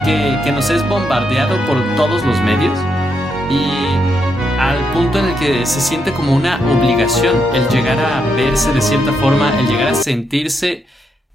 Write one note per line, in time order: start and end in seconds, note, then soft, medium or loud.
0.02 0.52 G#1 medium
0.02 0.51 G#2 medium
0.02 0.54 G#2 medium
0.02 0.19 B3 medium
0.02 0.19 D#4 medium
0.02 0.59 F5 loud
0.02 0.21 G#5 medium
0.20 0.74 B3 medium
0.20 0.74 D#4 medium
0.20 0.75 G#5 medium
0.57 1.05 G#1 medium
0.57 1.05 G#2 medium
0.57 0.93 D#5 medium
0.75 1.27 B3 soft
0.75 1.29 D#4 medium
0.75 1.29 G#5 medium
0.94 1.12 C#5 medium
1.12 1.60 G#1 medium
1.12 1.60 G#2 medium
1.12 1.48 D#5 medium
1.29 1.83 B3 medium
1.29 1.83 D#4 medium
1.29 1.83 G#5 medium
1.49 2.02 B4 medium
1.66 2.14 G#1 medium
1.66 2.14 G#2 medium
1.84 2.20 B3 medium
1.84 2.20 D#4 medium
1.84 2.20 G#5 medium
2.04 2.21 B4 medium
2.20 2.69 F#1 medium
2.20 2.69 F#2 medium
2.20 2.59 F#4 medium
2.38 2.91 C#4 medium
2.38 2.92 F#4 soft
2.38 2.93 A#5 medium
2.57 2.75 G#4 medium
2.75 3.23 F#1 medium
2.75 3.23 F#2 medium
2.75 3.14 F#4 medium
2.92 3.46 C#4 medium
2.92 3.47 F#4 medium
2.92 3.47 A#5 medium
3.13 3.32 C#5 medium
3.29 3.77 F#1 medium
3.29 3.77 F#2 medium
3.29 3.66 A#4 medium
3.48 4.01 C#4 medium
3.48 4.01 F#4 medium
3.48 4.01 A#5 medium
3.67 3.86 G#4 medium
3.83 4.32 F#1 medium
3.83 4.32 F#2 medium
3.83 4.21 A#4 medium
4.02 4.38 C#4 medium
4.02 4.37 F#4 medium
4.02 4.38 A#5 medium
4.21 4.29 C#5 medium
4.37 4.87 B1 medium
4.37 4.86 B2 medium
4.37 4.56 D#4 soft
4.37 4.55 F#4 medium
4.37 4.74 B4 medium
4.37 4.56 B5 medium
4.56 5.10 D#4 medium
4.56 5.10 F#4 medium
4.56 5.11 B5 medium
4.75 4.95 G#4 medium
4.93 5.42 B1 medium
4.93 5.42 B2 medium
4.93 5.13 F#4 medium
5.11 5.48 D#4 soft
5.11 5.31 F4 medium
5.11 5.48 F#4 medium
5.11 5.48 B5 soft
5.30 5.49 F#4 medium
5.47 5.98 F1 medium
5.47 5.98 F2 medium
5.47 5.66 C4 medium
5.47 6.41 D#4 medium
5.47 5.67 F4 soft
5.47 5.67 A5 medium
5.67 6.21 C4 soft
5.67 6.23 F4 medium
5.67 6.01 A5 medium
6.04 6.53 F1 medium
6.04 6.54 F2 medium
6.04 6.23 C6 medium
6.22 6.59 C4 soft
6.22 6.60 F4 soft
6.22 6.42 A#5 medium
6.43 6.60 A5 medium
6.59 6.67 A#1 medium
6.59 6.66 A#2 medium
6.59 7.11 A#2 medium
6.59 6.77 F3 medium
6.59 7.11 F4 medium
6.59 7.65 F4 medium
6.59 7.12 F4 medium
6.59 7.17 D5 medium
6.59 7.12 F5 medium
6.59 7.11 A#5 medium
6.59 8.76 A#5 medium
6.63 7.67 D5 medium
6.77 6.85 A#1 medium
6.77 6.85 A#2 medium
6.77 6.85 F3 soft
6.96 7.03 A#1 medium
6.96 7.03 A#2 medium
6.96 7.04 D3 soft
7.13 7.21 A#1 medium
7.13 7.21 A#2 medium
7.13 7.30 F3 medium
7.13 7.53 A#4 medium
7.13 7.51 A#4 medium
7.13 7.70 F5 medium
7.13 7.69 G#5 medium
7.13 7.51 A#5 medium
7.31 7.40 A#1 medium
7.31 7.40 A#2 medium
7.31 7.39 F3 soft
7.49 7.58 A#1 medium
7.49 7.57 A#2 soft
7.49 7.57 D3 soft
7.49 7.69 C5 medium
7.49 7.71 C5 medium
7.49 7.69 C6 medium
7.67 7.77 A#1 medium
7.67 7.76 A#2 medium
7.67 8.20 A#2 medium
7.67 7.86 G3 medium
7.67 10.03 D#4 medium
7.67 8.05 A#4 medium
7.67 8.07 A#4 medium
7.67 8.24 D#5 medium
7.67 10.03 D#5 medium
7.67 8.23 G5 medium
7.67 8.05 A#5 medium
7.86 7.94 A#1 medium
7.86 7.94 A#2 soft
7.86 7.94 G3 soft
8.03 8.12 A#1 soft
8.03 8.12 A#2 medium
8.03 8.13 D#3 medium
8.03 8.12 G#4 medium
8.03 8.24 G#4 medium
8.03 8.13 G#5 medium
8.22 8.30 A#1 medium
8.22 8.31 A#2 medium
8.22 8.40 G3 medium
8.22 8.59 G4 medium
8.22 8.63 G4 medium
8.22 8.80 D5 medium
8.22 8.60 G5 medium
8.22 8.79 A#5 medium
8.41 8.50 A#1 soft
8.41 8.49 A#2 medium
8.41 8.49 G3 soft
8.60 8.68 A#1 soft
8.60 8.68 A#2 medium
8.60 8.68 D#3 soft
8.60 8.78 D4 medium
8.60 8.80 D4 medium
8.60 8.78 D5 medium
8.78 8.86 G#1 medium
8.78 8.85 G#2 medium
8.78 8.96 G#3 medium
8.78 9.15 D#4 medium
8.78 9.14 D#4 medium
8.78 9.90 C5 medium
8.78 9.14 D#5 medium
8.78 9.85 C6 medium
8.78 9.33 C6 medium
8.97 9.04 G#1 medium
8.97 9.04 G#2 soft
8.97 9.05 G#3 soft
9.15 9.22 G#1 medium
9.15 9.22 G#2 medium
9.15 9.23 D#3 soft
9.15 9.69 D#4 medium
9.15 9.69 D#5 medium
9.32 9.40 G#1 medium
9.32 9.40 G#2 medium
9.32 9.50 G#3 medium
9.32 9.87 C6 medium
9.50 9.59 G#1 medium
9.50 9.58 G#2 medium
9.50 9.59 G#3 soft
9.67 9.77 G#1 soft
9.67 9.75 G#2 soft
9.67 9.77 D#3 medium
9.67 9.89 F4 medium
9.67 9.88 F4 medium
9.67 9.88 F5 medium
9.86 9.94 G1 medium
9.86 9.93 G2 medium
9.86 10.03 A#3 medium
9.86 10.03 G4 medium
9.86 10.03 D#5 medium
9.86 10.03 G5 medium
9.86 10.03 A#5 medium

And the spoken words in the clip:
que, que nos es bombardeado por todos los medios y al punto en el que se siente como una obligación el llegar a verse de cierta forma, el llegar a sentirse